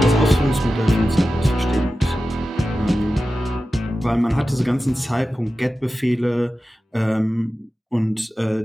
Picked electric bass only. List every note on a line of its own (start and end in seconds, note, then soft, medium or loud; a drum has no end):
0.02 0.27 A1 loud
0.32 0.44 E1 medium
0.44 0.71 E1 medium
0.88 1.01 A1 medium
1.02 1.15 E1 medium
1.15 1.29 E1 medium
1.32 1.44 E1 medium
1.45 1.84 B1 loud
1.90 muted picked electric bass stroke soft
2.02 2.15 E1 medium
2.17 2.43 E1 medium
2.59 2.72 A1 medium
2.74 2.87 E1 medium
2.88 3.01 E1 medium
3.02 3.15 E1 medium
3.17 3.56 B1 loud
3.60 muted picked electric bass stroke soft
3.74 3.87 A1 medium
3.89 4.15 A1 medium
4.32 4.44 D2 medium
4.47 4.59 A1 medium
4.60 4.73 A1 medium
4.75 4.88 A1 medium
4.89 5.28 E2 medium
5.33 muted picked electric bass stroke soft
5.47 5.59 A1 medium
5.61 5.87 A1 medium
6.04 6.17 D2 medium
6.18 6.31 A1 medium
6.34 6.60 C2 medium
6.61 6.74 G1 medium
6.77 7.16 G2 medium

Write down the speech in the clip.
das Ausführungsmodell von Cypress verstehen muss. Ähm, weil man hat diese ganzen Zeitpunkt-Get-Befehle ähm, und äh,